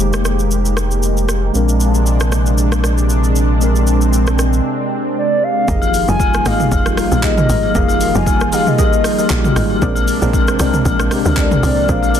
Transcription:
Already playing: F1 D#3 G#3 A#3 D#4 G4 C5
0.13 cross-stick, shaker
0.25 cross-stick, shaker
0.39 shaker
0.51 shaker
0.65 shaker
0.77 cross-stick, shaker
0.91 shaker
1.03 shaker
1.17 shaker
1.29 cross-stick, shaker
1.53 A#1 C3 G#3 C4 D4 A#4, shaker
1.69 shaker
1.80 shaker
1.95 shaker
2.06 shaker
2.20 cross-stick, shaker
2.32 cross-stick, shaker
2.46 shaker
2.58 shaker
2.72 cross-stick, shaker
2.84 cross-stick, shaker
2.98 shaker
3.10 shaker
3.24 shaker
3.36 shaker
3.60 G#3 C4 D4 A#4, shaker
3.76 shaker
3.87 shaker
4.01 shaker
4.13 shaker
4.27 cross-stick, shaker
4.39 cross-stick, shaker
4.53 shaker
5.18 D5
5.43 F5
5.68 F1 D#3 F3 A#3 D#4 F4 G4 G#4 A#4 D#5, kick, shaker
5.82 high agogo, shaker
5.94 open hi-hat, shaker
6.08 F1 G3 A#3 D#4 F4 G4 G#4 A#4 D#5 G#5, shaker
6.20 kick, high agogo, shaker
6.34 cross-stick, shaker
6.45 G#1 A#3 D#4 G4 G#4 A#4 D#5 F5, cross-stick, open hi-hat, high agogo, shaker
6.60 mid tom, shaker
6.72 F1 F5, kick, high agogo, shaker
6.86 cross-stick, shaker
6.97 G3 A#3 D#4 F4, cross-stick, open hi-hat, shaker
7.12 A#1, high agogo, shaker
7.23 A#3 D#4 G4 G#4 D#5, kick, clap, shaker
7.38 mid tom, high agogo, shaker
7.49 G#1 G4 G#4 A#4 D#5, open hi-hat, shaker
7.63 high agogo
7.75 F1 A#3 D#4 F4 G4 G#4 A#4 D#5 F5, kick, shaker
7.88 high agogo, shaker
8.01 open hi-hat, shaker
8.15 F1 G3 A#3 D#4 F4 G4 G#4 A#4 D#5 G#5, shaker
8.27 kick, high agogo, shaker
8.41 cross-stick, shaker
8.52 A#3 D#4 G4 G#4 A#4 D#5 F5, open hi-hat, high agogo, shaker
8.67 D#5, mid tom, shaker
8.78 G4 G#4 A#4 D#5, kick, high agogo, shaker
8.93 shaker
9.04 G3 A#3 D#4 G#4, cross-stick, open hi-hat, shaker
9.18 G4 G#4 A#4 D#5, high agogo, shaker
9.30 A#1 G3 A#3 D#4 F#4, kick, clap, shaker
9.38 G4
9.44 mid tom, high agogo, shaker
9.56 G#1 G4 G#4 A#4 D#5, cross-stick, open hi-hat, shaker
9.70 high agogo
9.81 A#1 C3 F3 G#3 A#3 C4 D4 G#4 A#4 C5 D5, kick, shaker
9.95 high agogo, shaker
10.08 open hi-hat, shaker
10.22 A#1 G#3 C4 D4 G#4 A#4 C5 D5, shaker
10.33 kick, high agogo, shaker
10.48 cross-stick, shaker
10.59 C2 G#3 C4 D4 G#4 A#4 C5 D5, cross-stick, open hi-hat, high agogo, shaker
10.74 mid tom, shaker
10.85 A#1, kick, high agogo, shaker
11.00 cross-stick, shaker
11.11 G#3 C4 D4 G4, cross-stick, open hi-hat, shaker
11.25 D2, high agogo, shaker
11.37 G#3 C4 D4 A4 D5, kick, clap, shaker
11.45 A#4
11.51 mid tom, high agogo, shaker
11.63 C2 G#4 C5 D5, open hi-hat, shaker
11.77 high agogo
11.89 A#1 G#3 C4 D4 G#4 A#4 C5 D5 F5, kick, shaker
12.03 high agogo, shaker
12.15 D5, open hi-hat, shaker

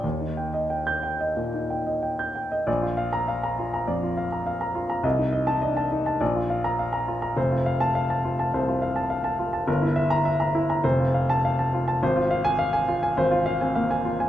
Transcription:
0.04 D#2
0.20 D#4
0.37 G5
0.54 D#5
0.70 G5
0.87 G6
1.03 G5
1.21 D#5
1.37 A#2
1.54 D#4
1.70 G5
1.87 D#5
2.03 G5
2.19 G6
2.35 G5
2.52 D#5
2.67 A#1 D5
2.82 F4
2.97 F5
3.13 A#5
3.28 F5
3.43 A#5
3.59 F4
3.74 A#5
3.87 F2 D5
4.03 F4
4.17 F5
4.32 A#5
4.47 F5
4.61 A#5
4.75 F4
4.90 A#5
5.03 C2 D#5
5.18 D#4
5.33 D#5
5.47 D#4 A5
5.62 D4 D#5
5.77 A5
5.92 D#4
6.06 A5
6.21 A#1 D5
6.35 F4
6.50 F5
6.64 A#5
6.79 F5
6.93 A#5
7.08 F4
7.22 A#5
7.37 F1 C5
7.51 F4
7.66 F5
7.80 A5
7.95 F5
8.10 A5
8.25 F4
8.39 A5
8.54 C2 C5
8.68 F4
8.82 F5
8.96 A5
9.10 F5
9.24 A5
9.39 F4
9.53 A5
9.68 G1 A#4
9.82 E4
9.96 E5
10.10 A#5
10.25 E5
10.40 A#5
10.55 E4
10.70 A#5
10.84 F1 C5
11.00 F4
11.14 F5
11.30 A5
11.45 F5
11.59 A5
11.74 F4
11.88 A5
12.03 G#1 C5
12.16 F4
12.31 F5
12.45 G#5
12.59 F5
12.73 G#5
12.88 F4
13.03 G#5
13.17 G#1 C5
13.31 F4
13.46 F5
13.61 C4 G#5
13.75 A#3 F5
13.91 G#5
14.05 F4
14.20 G#5

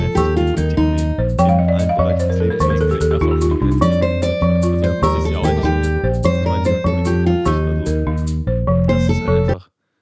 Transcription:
Already playing: F4 A4
0.15 D#2 D#3 G4, shaker
0.36 F4, shaker
0.47 shaker
0.57 D#2 D#4 A#4, shaker
0.77 D#2 D#4
0.98 shaker
1.18 A#1 C5
1.29 shaker
1.38 F2 F3 G5, shaker
1.49 F5, shaker
1.59 D#5
1.68 D5
1.79 D#5, shaker
1.89 F5
1.99 F2 F3 D#5
2.10 D5
2.20 C5, shaker
2.30 A#4
2.40 A4
2.50 A#4
2.60 D#2 D#3 C5, shaker
2.70 A#4
2.80 A4, shaker
2.91 G4, shaker
3.01 D#2 A4, shaker
3.11 G4
3.21 D#2 D#4 F4
3.31 G4
3.41 F4, shaker
3.51 D#4
3.61 C2 D4
3.71 D#4, shaker
3.81 F2 F3 D5, shaker
3.92 shaker
4.01 C5 D5
4.22 C5 D5, shaker
4.42 F2 F3
4.62 F4, shaker
4.84 C5
5.02 D#2 D#3 G4 A#4, shaker
5.23 A4, shaker
5.33 shaker
5.42 D#2 G4 A#4, shaker
5.63 D#2 D#4 G4
5.84 shaker
6.04 A#1 C5
6.14 shaker
6.23 F2 F3 C5, shaker
6.34 shaker
6.45 A#4 D5
6.65 C5, shaker
6.85 F2 F3 A4
7.05 F4 G4, shaker
7.26 F4
7.45 D#2 D#3 D#4 G4, shaker
7.86 D#2 A#4, shaker
8.07 D#2 D#4
8.17 shaker
8.27 shaker
8.47 A#1 C5
8.67 F1 F3
8.88 A#3 C5
9.09 A4
9.28 F1 F3 A4
9.48 G4 C5

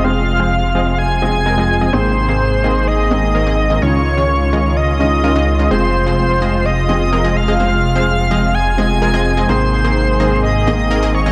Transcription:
Already playing: F1 C3 G#3 C4 F4 G#4
0.03 F3 G#3 C4 F4 G#4 C5 F5
0.40 F3 G#3 C4 G#4 C5
0.75 F3 G#3 C4 G#4 D#5
0.99 G#5
1.21 F3 G#3 C4 F4 G#4 D#5
1.46 F3 G#3 C4 G#4 A#4
1.58 F3 G#3 C4 G#4 D#5
1.81 F3 G#3 C4 G#4 D#5
1.92 G#1 G#2 D#3 A#3 C4 D#4 G#4 C5
2.29 D#3 A#3 C4 G#4 C5
2.64 D#3 A#3 C4 G#4 D#5
2.87 D#5
3.10 G#2 D#3 A#3 C4 D#4 G#4 D#5
3.35 D#3 A#3 C4 G#4 A#4
3.47 D#3 A#3 C4 G#4 D#5
3.70 D#3 A#3 C4 G#4 D#5
3.81 C#2 C#3 D#3 G#3 C#4 D#4 F4 C#5
4.17 D#3 G#3 C#4 F4 C#5
4.53 D#3 G#3 C#4 F4 D#5
4.76 D#5
4.99 C#3 D#3 G#3 C#4 D#4 F4 D#5
5.24 D#3 G#3 C#4 F4 A#4
5.36 D#3 G#3 C#4 F4 D#5
5.59 D#3 G#3 C#4 F4 D#5
5.70 F1 C3 F3 G#3 C4 F4 G#4 C5
6.06 F3 G#3 C4 G#4 C5
6.42 F3 G#3 C4 G#4 D#5
6.66 D#5
6.88 F3 G#3 C4 F4 G#4 D#5
7.13 F3 G#3 C4 G#4 A#4
7.24 F3 G#3 C4 G#4 D#5
7.36 F5
7.48 F3 G#3 C4 G#4 D#5
7.59 F3 G#3 C4 F4 G#4 C5
7.95 F3 G#3 C4 G#4 C5
8.31 F3 G#3 C4 G#4 D#5
8.55 G#5
8.77 F3 G#3 C4 F4 G#4 D#5
9.02 F3 G#3 C4 G#4 A#4
9.14 F3 G#3 C4 G#4 D#5
9.37 F3 G#3 C4 G#4 D#5
9.48 G#1 G#2 D#3 A#3 C4 D#4 G#4 C5
9.85 D#3 A#3 C4 G#4 C5
10.20 D#3 A#3 C4 G#4 D#5
10.43 D#5
10.66 G#2 D#3 A#3 C4 D#4 G#4 D#5
10.91 D#3 A#3 C4 G#4 A#4
11.03 D#3 A#3 C4 G#4 D#5
11.14 C#5
11.26 D#3 A#3 C4 G#4 D#5

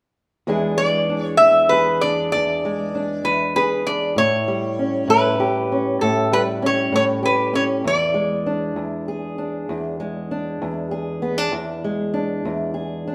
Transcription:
0.47 E2 E3 G#3 D4 G#4
0.78 G#3 D5
1.09 D4
1.23 C#5
1.37 E2 E5
1.69 G#4 B4
2.01 D4 D5
2.32 E2 D5
2.65 G#3
2.95 D4
3.24 E2 B4
3.56 G#4 B4
3.86 D4 D5
4.16 A2 C#5
4.48 G3
4.79 C#4
5.08 A2 B4
5.40 G4
5.72 C#4
6.01 A2 A4
6.32 G3 B4
6.62 C#4 C#5
6.92 A2 C#5
7.23 G4 B4
7.53 C#4 C#5
7.84 E2 D5
8.14 G#3
8.46 D4
8.76 E2
9.08 G#4
9.38 D4
9.69 E2
10.00 G#3
10.31 D4
10.62 E2
10.91 G#4
11.22 B3
11.38 D4
11.52 E2
11.84 G#3
12.14 D4
12.45 E2
12.74 G#4
13.07 D4

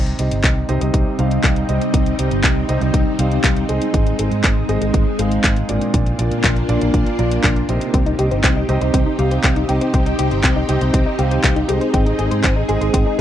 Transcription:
Already playing: C2 C3 G3 C4 D#4 G4 C5 D#5
0.06 closed hi-hat
0.19 C2 C3 D#4 G4 C5 D#5, closed hi-hat
0.31 G1, closed hi-hat
0.44 C2, kick, clap, closed hi-hat
0.69 C2 C3 D#4 G4 C5 D#5, closed hi-hat
0.81 C2 C3 D#4 G4 C5 D#5, closed hi-hat
0.94 C2, kick, closed hi-hat
1.19 C2 C3 D#4 G4 C5 F5, closed hi-hat
1.31 closed hi-hat
1.44 C2, kick, clap, closed hi-hat
1.56 closed hi-hat
1.69 C2 C3 D#4 G4 C5 D#5, closed hi-hat
1.81 closed hi-hat
1.94 C2, kick, closed hi-hat
2.06 closed hi-hat
2.19 C2 C3 D#4 G4 C5 D#5, closed hi-hat
2.31 G1, closed hi-hat
2.44 C2, kick, clap, closed hi-hat
2.69 C2 C3 D#4 G4 C5 D#5, closed hi-hat
2.81 C2 C3 D#4 G4 C5 D#5, closed hi-hat
2.94 C2, kick, closed hi-hat
3.19 C2 C3 D#4 G4 C5 F5, closed hi-hat
3.31 closed hi-hat
3.44 C2, kick, clap, closed hi-hat
3.56 closed hi-hat
3.69 C2 G#3 D#4 G#4 C5 D#5, closed hi-hat
3.82 closed hi-hat
3.94 G#1 G#3, kick, closed hi-hat
4.07 closed hi-hat
4.19 G#1 G#3 D#4 G#4 C5 D#5, closed hi-hat
4.32 G#2, closed hi-hat
4.44 G#1, kick, clap, closed hi-hat
4.69 G#1 G#3 D#4 G#4 C5 D#5, closed hi-hat
4.81 G#1 G#3 D#4 G#4 C5 D#5, closed hi-hat
4.94 G#1, kick, closed hi-hat
5.19 G#1 G#3 D#4 G#4 C5 F5, closed hi-hat
5.31 closed hi-hat
5.44 G#1, kick, clap, closed hi-hat
5.57 closed hi-hat
5.69 G#1 A#2 D4 F4 A#4 D5, closed hi-hat
5.81 closed hi-hat
5.94 A#1 A#3 D4 F4, kick, closed hi-hat
6.06 closed hi-hat
6.19 A#1 A#2 D4 F4 A#4 D5, closed hi-hat
6.31 A#2, closed hi-hat
6.44 A#1, kick, clap, closed hi-hat
6.56 closed hi-hat
6.69 A#1 A#2 D4 F4 A#4 D5, closed hi-hat
6.81 A#1 A#2 D4 F4 A#4 D5, closed hi-hat
6.94 A#1, kick, closed hi-hat
7.06 closed hi-hat
7.19 A#1 A#2 D4 F4 A#4 D5, closed hi-hat
7.31 closed hi-hat
7.44 A#1, kick, clap, closed hi-hat
7.56 closed hi-hat
7.69 A#1 C3 D#4 G4 C5 D#5, closed hi-hat
7.81 closed hi-hat
7.94 C2 C4 D#4 G4, kick, closed hi-hat
8.06 D#4, closed hi-hat
8.19 C2 C3 D#4 G4 C5 D#5, closed hi-hat
8.31 G1 C5, closed hi-hat
8.44 C2 C4, kick, clap, closed hi-hat
8.56 D#4
8.69 C2 C3 D#4 G4 C5 D#5, closed hi-hat
8.81 C2 C3 D#4 G4 C5 D#5, closed hi-hat
8.94 C2 C4, kick, closed hi-hat
9.06 D#4
9.19 C2 C3 D#4 G4 C5 F5, closed hi-hat
9.31 C5, closed hi-hat
9.44 C2 C4, kick, clap, closed hi-hat
9.56 D#4, closed hi-hat
9.69 C2 C3 D#4 G4 C5 D#5, closed hi-hat
9.81 C5, closed hi-hat
9.94 C2 C4, kick, closed hi-hat
10.06 D#4, closed hi-hat
10.19 C2 C3 D#4 G4 C5 D#5, closed hi-hat
10.31 G1 C5, closed hi-hat
10.44 C2 C4, kick, clap, closed hi-hat
10.56 D#4
10.69 C2 C3 D#4 G4 C5 D#5, closed hi-hat
10.81 C2 C3 D#4 G4 C5 D#5, closed hi-hat
10.94 C2 C4, kick, closed hi-hat
11.06 D#4
11.19 C2 C3 D#4 G4 C5 F5, closed hi-hat
11.31 C5, closed hi-hat
11.44 C2 C4, kick, clap, closed hi-hat
11.56 D#4, closed hi-hat
11.69 C2 G#3 D#4 G4 G#4 C5 D#5, closed hi-hat
11.81 C5, closed hi-hat
11.94 G#1 C4 G#4, kick, closed hi-hat
12.06 D#4, closed hi-hat
12.19 G#1 G#3 D#4 G#4 C5 D#5, closed hi-hat
12.31 G#2 C5, closed hi-hat
12.44 G#1 C4, kick, clap, closed hi-hat
12.56 D#4
12.69 G#1 G#3 D#4 G#4 C5 D#5, closed hi-hat
12.81 G#1 G#3 D#4 G#4 C5 D#5, closed hi-hat
12.94 G#1 C4, kick, closed hi-hat
13.06 D#4

